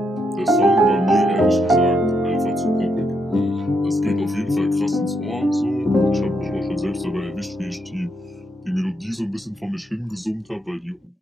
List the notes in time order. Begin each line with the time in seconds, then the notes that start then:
Already playing: C3 G#3 G#4 C5 D#5 G#5
0.17 C4
0.48 D#4 F4 F5
0.62 G4 G5
0.77 C4 G#4 G#5
1.08 G#3 G4 G5
1.38 F2 D#4 A4 C5 D#5
1.70 C3 F4 A4 F5
2.01 A3
2.33 C4
2.65 A3
2.97 C3
3.32 G2
3.67 D3
4.06 G2
4.48 D3
4.93 B3
5.41 D4
5.85 C2 G2
5.92 C3 G3 C5
5.99 D#4 G4